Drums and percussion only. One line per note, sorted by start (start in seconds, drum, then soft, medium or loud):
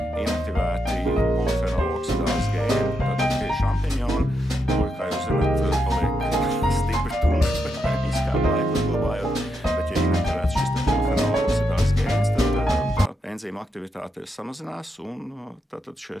0.26 snare medium
0.26 hi-hat pedal medium
0.57 brush sweep soft
0.57 kick soft
0.87 snare soft
0.87 hi-hat pedal soft
1.18 brush sweep soft
1.18 kick soft
1.47 snare medium
1.47 hi-hat pedal soft
1.66 snare soft
1.78 brush sweep soft
1.78 kick soft
2.08 snare soft
2.08 hi-hat pedal soft
2.26 snare medium
2.26 ride medium
2.38 brush sweep soft
2.69 snare medium
2.69 hi-hat pedal medium
2.99 brush sweep soft
2.99 kick soft
3.18 snare soft
3.29 snare soft
3.29 hi-hat pedal soft
3.60 brush sweep soft
3.60 kick soft
3.89 snare soft
3.89 hi-hat pedal medium
4.08 snare soft
4.20 brush sweep soft
4.20 kick soft
4.49 snare soft
4.49 hi-hat pedal soft
4.68 snare soft
4.80 brush sweep soft
4.80 kick soft
5.11 snare medium
5.11 hi-hat pedal soft
5.41 brush sweep soft
5.41 kick soft
5.71 snare soft
5.71 hi-hat pedal soft
5.90 snare soft
6.02 brush sweep soft
6.02 kick soft
6.31 snare medium
6.31 hi-hat pedal medium
6.50 snare soft
6.62 brush sweep medium
6.62 kick soft
6.92 snare soft
6.92 hi-hat pedal soft
7.11 snare soft
7.23 brush sweep soft
7.23 kick soft
7.42 kick medium
7.42 ride medium
7.54 hi-hat pedal medium
7.73 snare soft
7.84 brush sweep soft
7.84 kick soft
8.14 snare soft
8.14 hi-hat pedal soft
8.45 brush sweep soft
8.45 kick soft
8.74 snare soft
8.74 hi-hat pedal medium
9.04 brush sweep medium
9.04 kick soft
9.35 snare soft
9.35 hi-hat pedal soft
9.53 snare soft
9.65 brush sweep soft
9.65 kick soft
9.65 snare soft
9.95 kick soft
9.95 snare medium
9.95 hi-hat pedal medium
10.14 snare medium
10.26 brush sweep soft
10.26 kick soft
10.26 snare soft
10.44 kick medium
10.56 kick soft
10.56 snare soft
10.56 hi-hat pedal soft
10.75 snare soft
10.86 brush sweep soft
10.86 kick soft
10.86 snare soft
11.17 kick soft
11.17 snare soft
11.17 hi-hat pedal medium
11.35 snare soft
11.47 brush sweep soft
11.47 kick soft
11.47 snare soft
11.77 kick soft
11.77 snare medium
11.77 hi-hat pedal soft
11.96 snare soft
12.08 brush sweep soft
12.08 kick soft
12.08 snare soft
12.38 kick soft
12.38 snare medium
12.38 hi-hat pedal medium
12.69 brush sweep soft
12.69 kick soft
12.69 snare soft
12.99 kick soft
12.99 snare soft
12.99 hi-hat pedal medium